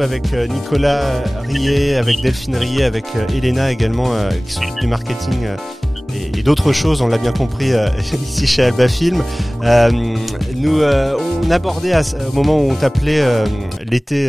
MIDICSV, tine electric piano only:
0, 0, Header, 1, 2, 480
1, 0, Start_track
1, 0, Tempo, 508475
1, 1668, Time_signature, 4, 2, 24, 8
1, 12997, End_track
2, 0, Start_track
2, 0, Title_t, "Tine electric piano"
2, 0, Program_c, 0, 4
2, 0, Note_on_c, 0, 58, 82
2, 0, Note_on_c, 0, 62, 75
2, 0, Note_on_c, 0, 63, 74
2, 0, Note_on_c, 0, 67, 90
2, 436, Note_off_c, 0, 58, 0
2, 439, Note_off_c, 0, 62, 0
2, 442, Note_off_c, 0, 63, 0
2, 446, Note_off_c, 0, 67, 0
2, 463, Note_on_c, 0, 58, 95
2, 466, Note_on_c, 0, 62, 86
2, 470, Note_on_c, 0, 63, 89
2, 473, Note_on_c, 0, 67, 102
2, 919, Note_off_c, 0, 58, 0
2, 920, Note_off_c, 0, 62, 0
2, 922, Note_off_c, 0, 63, 0
2, 923, Note_off_c, 0, 67, 0
2, 939, Note_on_c, 0, 58, 101
2, 946, Note_on_c, 0, 62, 93
2, 953, Note_on_c, 0, 63, 93
2, 957, Note_on_c, 0, 67, 107
2, 1636, Note_off_c, 0, 58, 0
2, 1640, Note_off_c, 0, 62, 0
2, 1643, Note_off_c, 0, 63, 0
2, 1646, Note_off_c, 0, 67, 0
2, 1661, Note_on_c, 0, 60, 82
2, 1667, Note_on_c, 0, 62, 75
2, 1673, Note_on_c, 0, 65, 73
2, 1680, Note_on_c, 0, 69, 92
2, 2358, Note_off_c, 0, 60, 0
2, 2361, Note_off_c, 0, 62, 0
2, 2363, Note_off_c, 0, 65, 0
2, 2367, Note_off_c, 0, 69, 0
2, 2386, Note_on_c, 0, 60, 95
2, 2389, Note_on_c, 0, 62, 85
2, 2392, Note_on_c, 0, 65, 86
2, 2396, Note_on_c, 0, 69, 105
2, 2840, Note_off_c, 0, 60, 0
2, 2841, Note_off_c, 0, 62, 0
2, 2843, Note_off_c, 0, 65, 0
2, 2845, Note_off_c, 0, 69, 0
2, 2858, Note_on_c, 0, 60, 96
2, 2864, Note_on_c, 0, 62, 92
2, 2872, Note_on_c, 0, 65, 92
2, 2877, Note_on_c, 0, 69, 109
2, 3556, Note_off_c, 0, 60, 0
2, 3559, Note_off_c, 0, 62, 0
2, 3563, Note_off_c, 0, 65, 0
2, 3566, Note_off_c, 0, 69, 0
2, 3580, Note_on_c, 0, 60, 80
2, 3585, Note_on_c, 0, 62, 71
2, 3590, Note_on_c, 0, 65, 75
2, 3598, Note_on_c, 0, 69, 90
2, 4277, Note_off_c, 0, 60, 0
2, 4279, Note_off_c, 0, 62, 0
2, 4282, Note_off_c, 0, 65, 0
2, 4286, Note_off_c, 0, 69, 0
2, 4300, Note_on_c, 0, 60, 93
2, 4303, Note_on_c, 0, 62, 86
2, 4306, Note_on_c, 0, 65, 89
2, 4309, Note_on_c, 0, 69, 102
2, 4757, Note_off_c, 0, 60, 0
2, 4759, Note_off_c, 0, 62, 0
2, 4760, Note_off_c, 0, 65, 0
2, 4761, Note_off_c, 0, 69, 0
2, 4780, Note_on_c, 0, 60, 99
2, 4781, Note_on_c, 0, 62, 96
2, 4784, Note_on_c, 0, 65, 91
2, 4788, Note_on_c, 0, 69, 111
2, 5237, Note_off_c, 0, 60, 0
2, 5237, Note_off_c, 0, 62, 0
2, 5239, Note_off_c, 0, 65, 0
2, 5241, Note_off_c, 0, 69, 0
2, 5259, Note_on_c, 0, 60, 94
2, 5263, Note_on_c, 0, 62, 89
2, 5265, Note_on_c, 0, 65, 91
2, 5268, Note_on_c, 0, 69, 104
2, 5386, Note_off_c, 0, 60, 0
2, 5388, Note_off_c, 0, 62, 0
2, 5389, Note_off_c, 0, 65, 0
2, 5391, Note_off_c, 0, 69, 0
2, 5494, Note_on_c, 0, 58, 80
2, 5501, Note_on_c, 0, 62, 75
2, 5507, Note_on_c, 0, 63, 72
2, 5513, Note_on_c, 0, 67, 89
2, 6194, Note_off_c, 0, 58, 0
2, 6197, Note_off_c, 0, 62, 0
2, 6200, Note_off_c, 0, 63, 0
2, 6203, Note_off_c, 0, 67, 0
2, 6220, Note_on_c, 0, 62, 86
2, 6221, Note_on_c, 0, 58, 91
2, 6223, Note_on_c, 0, 63, 89
2, 6229, Note_on_c, 0, 67, 101
2, 6677, Note_off_c, 0, 58, 0
2, 6677, Note_off_c, 0, 62, 0
2, 6679, Note_off_c, 0, 63, 0
2, 6681, Note_off_c, 0, 67, 0
2, 6695, Note_on_c, 0, 58, 98
2, 6701, Note_on_c, 0, 62, 89
2, 6707, Note_on_c, 0, 63, 90
2, 6713, Note_on_c, 0, 67, 111
2, 7394, Note_off_c, 0, 58, 0
2, 7397, Note_off_c, 0, 62, 0
2, 7401, Note_off_c, 0, 63, 0
2, 7404, Note_off_c, 0, 67, 0
2, 7417, Note_on_c, 0, 58, 81
2, 7423, Note_on_c, 0, 62, 76
2, 7430, Note_on_c, 0, 63, 76
2, 7436, Note_on_c, 0, 67, 90
2, 8115, Note_off_c, 0, 58, 0
2, 8119, Note_off_c, 0, 62, 0
2, 8122, Note_off_c, 0, 63, 0
2, 8125, Note_off_c, 0, 67, 0
2, 8142, Note_on_c, 0, 58, 98
2, 8145, Note_on_c, 0, 62, 86
2, 8150, Note_on_c, 0, 63, 85
2, 8153, Note_on_c, 0, 67, 108
2, 8598, Note_off_c, 0, 58, 0
2, 8599, Note_off_c, 0, 62, 0
2, 8602, Note_off_c, 0, 63, 0
2, 8603, Note_off_c, 0, 67, 0
2, 8618, Note_on_c, 0, 58, 98
2, 8623, Note_on_c, 0, 62, 89
2, 8631, Note_on_c, 0, 63, 94
2, 8636, Note_on_c, 0, 67, 110
2, 9316, Note_off_c, 0, 58, 0
2, 9318, Note_off_c, 0, 62, 0
2, 9322, Note_off_c, 0, 63, 0
2, 9325, Note_off_c, 0, 67, 0
2, 9337, Note_on_c, 0, 60, 81
2, 9344, Note_on_c, 0, 62, 77
2, 9350, Note_on_c, 0, 65, 76
2, 9356, Note_on_c, 0, 69, 93
2, 10035, Note_off_c, 0, 60, 0
2, 10039, Note_off_c, 0, 62, 0
2, 10042, Note_off_c, 0, 65, 0
2, 10045, Note_off_c, 0, 69, 0
2, 10066, Note_on_c, 0, 60, 94
2, 10069, Note_on_c, 0, 62, 88
2, 10071, Note_on_c, 0, 65, 89
2, 10074, Note_on_c, 0, 69, 103
2, 10520, Note_off_c, 0, 60, 0
2, 10521, Note_off_c, 0, 62, 0
2, 10523, Note_off_c, 0, 65, 0
2, 10524, Note_off_c, 0, 69, 0
2, 10537, Note_on_c, 0, 60, 100
2, 10544, Note_on_c, 0, 62, 94
2, 10550, Note_on_c, 0, 65, 91
2, 10555, Note_on_c, 0, 69, 112
2, 11236, Note_off_c, 0, 60, 0
2, 11239, Note_off_c, 0, 62, 0
2, 11242, Note_off_c, 0, 65, 0
2, 11244, Note_off_c, 0, 69, 0
2, 11263, Note_on_c, 0, 60, 83
2, 11269, Note_on_c, 0, 62, 75
2, 11274, Note_on_c, 0, 65, 74
2, 11281, Note_on_c, 0, 69, 93
2, 11958, Note_off_c, 0, 60, 0
2, 11961, Note_off_c, 0, 62, 0
2, 11964, Note_off_c, 0, 65, 0
2, 11967, Note_off_c, 0, 69, 0
2, 11981, Note_on_c, 0, 60, 95
2, 11982, Note_on_c, 0, 62, 86
2, 11987, Note_on_c, 0, 65, 86
2, 11989, Note_on_c, 0, 69, 102
2, 12438, Note_off_c, 0, 60, 0
2, 12438, Note_off_c, 0, 62, 0
2, 12440, Note_off_c, 0, 65, 0
2, 12441, Note_off_c, 0, 69, 0
2, 12457, Note_on_c, 0, 60, 97
2, 12461, Note_on_c, 0, 62, 89
2, 12469, Note_on_c, 0, 65, 90
2, 12474, Note_on_c, 0, 69, 109
2, 12997, Note_off_c, 0, 60, 0
2, 12997, Note_off_c, 0, 62, 0
2, 12997, Note_off_c, 0, 65, 0
2, 12997, Note_off_c, 0, 69, 0
2, 12997, End_track
0, 0, End_of_file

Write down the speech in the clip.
avec euh, Nicolas Riet, avec Delphine Riet, avec euh, Elena également, euh, qui s'occupe du marketing et, d'autres choses, on l'a bien compris euh, ici chez Alba Film. Euh, nous, euh, on abordait à, au moment où on t'appelait euh, l'été